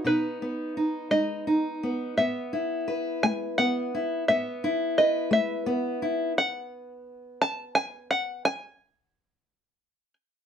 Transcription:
<<
  \new Staff \with { instrumentName = "Five-string banjo" } { \time 6/8 \key a \lydian \tempo 4. = 57 b'4. dis''4 r8 | e''4. gis''8 fis''4 | e''4 dis''8 e''4. | fis''4. a''8 gis''8 fis''8 |
gis''2~ gis''8 r8 | }
  \new Staff \with { instrumentName = "Steel-string acoustic guitar" } { \time 6/8 \key a \lydian << { <b dis'>8 b8 dis'8 dis'8 dis'8 b8 | b8 e'8 b'4 b8 e'8 | b8 e'8 b'4 b8 e'8 | r2. |
r2. | } \\ { b,4 r8 gis4 r8 | a,4 r8 a4 r8 | a,4 r8 a4 r8 | r2. |
r2. | } >> }
>>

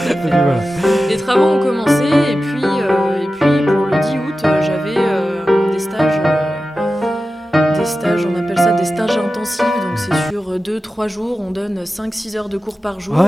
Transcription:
\new Staff \with { instrumentName = "Grand piano" } { \time 4/4 \key g \phrygian \tempo 4 = 116 <f f' f''>8 <f f' f''>4 <g g' c''>4 <g g' c''>4 <d d' d''>8 | <d d' d''>4 <g g' b'>8 <g g' b'>4 <d d' d''>8 <g g' b'>8 <ees ees' ees''>8~ | <ees ees' ees''>8 <ees ees' ees''>4 <g g' bes'>4 <g g' bes'>4 <ees ees' ees''>8 | <ees ees' ees''>4 <aes aes' c''>8 <bes bes'>4 <ees ees' ees''>8 <bes bes'>8 <f f' f''>8~ |
<f f' f''>8 <f f' f''>4 <b b' d''>4 <b b' d''>4 <ees ees' ees''>8 | }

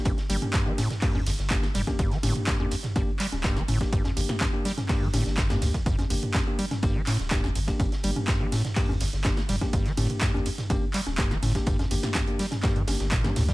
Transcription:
<<
  \new Staff \with { instrumentName = "Tine electric piano" } { \time 4/4 \key g \minor \tempo 4 = 124 <bes d' g'>16 r16 <bes d' g'>8. <bes d' g'>16 r8 <bes d' g'>16 r8. <bes d' g'>16 r8 <bes d' g'>16~ | <bes d' g'>16 r16 <bes d' g'>8. <bes d' g'>16 r8 <bes d' g'>16 r8. <bes d' g'>16 r8 <bes d' g'>16~ | <bes d' g'>16 r16 <bes d' g'>8. <bes d' g'>16 r8 <bes d' g'>16 r16 <bes d' g'>8 r16 <bes d' g'>8 r16 | r8 <bes d' g'>8. <bes d' g'>16 r8 <bes d' g'>16 r8. <bes d' g'>16 r8 <bes d' g'>16~ |
<bes d' g'>16 r16 <bes d' g'>8. <bes d' g'>16 r8 <bes d' g'>16 r8. <bes d' g'>16 r8 <bes d' g'>16~ | <bes d' g'>16 r16 <bes d' g'>8. <bes d' g'>16 r8 <bes d' g'>16 r8. <bes d' g'>16 r8 <bes d' g'>16~ | <bes d' g'>16 r16 <bes d' g'>8. <bes d' g'>16 r8 <bes d' g'>16 r16 <bes d' g'>8 r16 <bes d' g'>8 r16 | }
  \new Staff \with { instrumentName = "Acid bass" } { \clef bass \time 4/4 \key g \minor g,16 r16 g16 r16 g,16 f16 a,16 r16 g,16 f,16 f,16 r16 g,16 r16 g16 r16 | g,16 f16 a,16 r16 g,16 f,16 f,16 r16 g,16 r16 g16 r16 g,16 f16 a,16 r16 | g,16 f,16 f,16 r16 g,16 r16 g16 r16 g,16 f16 a,16 r16 g,16 f,16 f,16 r16 | g,16 f,16 f,16 r16 g,16 r16 g16 r16 g,16 f16 a,16 r16 g,16 f,16 f,16 r16 |
g,16 r16 g16 r16 g,16 f16 a,16 r16 g,16 f,16 f,16 r16 g,16 r16 g16 r16 | g,16 f16 a,16 r16 g,16 f,16 f,16 r16 g,16 r16 g16 r16 g,16 f16 a,16 r16 | g,16 f,16 f,16 r16 g,16 r16 g16 r16 g,16 f16 r8 bes,16 g16 a,16 g16 | }
  \new Staff \with { instrumentName = "Sub bass" } { \clef bass \time 4/4 \key g \minor g,,16 r16 g,,16 r4. g,16 g,,16 g,,8 r16 f,,16 r16 | g,,16 r16 g,,16 r4 r16 g,,16 r8 d,,8 r16 g,,16 r16 | g,,16 r16 g,,16 r4. g,16 g,,16 g,,8 g,16 d,16 r16 | g,,16 r16 g,,16 r4 r16 g,,16 r8 d,,8 r16 g,,16 r16 |
g,,16 r16 g,,16 r4. g,16 g,,16 g,,8 r16 f,,16 r16 | g,,16 r16 g,,16 r4 r16 g,,16 r8 d,,8 r16 g,,16 r16 | g,,16 r16 g,,16 r4. g,16 g,,16 g,,8 g,16 d,16 r16 | }
  \new DrumStaff \with { instrumentName = "Drums" } \drummode { \time 4/4 <cgho hh bd cymr tamb>16 <hh sn>16 <hho cymr tamb>16 <cgho hh toml>16 <hc hh bd cymr sn tamb>8 <cgho hho cymr sn tamb>16 <hh sn toml>16 <hc hh hho bd cymr>16 cgho16 <hho cymr sn tamb>16 <hh sn>16 <hc cgho hh bd cymr sn tamb>16 sn16 <hho cymr sn tamb toml>16 <cgho hh bd sn>16 | <hh bd cymr tamb>16 <hh sn>16 <cgho hho cymr tamb>16 <hh toml>16 <hc hh bd cymr sn tamb>16 cgho16 <hho cymr tamb>16 <hh sn toml>16 <cgho hh bd cymr tamb>8 <hc hho cymr tamb>16 <cgho hh sn>16 <hc hh bd cymr sn tamb>16 sn16 <cgho hho cymr tamb>16 <hh bd sn>16 | <hh bd cymr tamb>16 <cgho hh sn>16 <hho cymr tamb>16 <hh sn toml>16 <hc cgho hh bd cymr sn tamb>8 <hho cymr sn tamb>16 <cgho hh sn toml>16 <hc hh hho bd cymr>8 <cgho hho cymr sn tamb>16 <hh sn>16 <hc hh bd cymr sn tamb>16 <cgho hh sn>16 <hho cymr sn tamb toml>16 <hh bd sn>16 | <hh bd cymr tamb>16 <cgho hh sn>16 <hho cymr tamb>16 <hh toml>16 <hc cgho hh bd cymr sn tamb>8 <hho cymr tamb>16 <cgho hh sn toml>16 <hh bd cymr tamb>8 <hc cgho hho cymr tamb>16 <hh sn>16 <hc hh bd cymr sn tamb>16 <cgho sn>16 <hho cymr tamb>16 <hh bd sn>16 |
<cgho hh bd cymr tamb>16 <hh sn>16 <hho cymr tamb>16 <cgho hh toml>16 <hc hh bd cymr sn tamb>8 <cgho hho cymr sn tamb>16 <hh sn toml>16 <hc hh hho bd cymr>16 cgho16 <hho cymr sn tamb>16 <hh sn>16 <hc cgho hh bd cymr sn tamb>16 sn16 <hho cymr sn tamb toml>16 <cgho hh bd sn>16 | <hh bd cymr tamb>16 <hh sn>16 <cgho hho cymr tamb>16 <hh toml>16 <hc hh bd cymr sn tamb>16 cgho16 <hho cymr tamb>16 <hh sn toml>16 <cgho hh bd cymr tamb>8 <hc hho cymr tamb>16 <cgho hh sn>16 <hc hh bd cymr sn tamb>16 sn16 <cgho hho cymr tamb>16 <hh bd sn>16 | <hh bd cymr tamb>16 <cgho hh sn>16 <hho cymr tamb>16 <hh sn toml>16 <hc cgho hh bd cymr sn tamb toml>16 hh16 <hho cymr sn tamb>16 <cgho hh sn toml>16 <hc hh bd cymr sn tamb>16 hh16 <cgho hho cymr sn tamb>16 <hh sn>16 <hc hh bd cymr sn tamb>16 <cgho hh sn>16 <hho cymr sn tamb toml>16 <hh bd sn>16 | }
>>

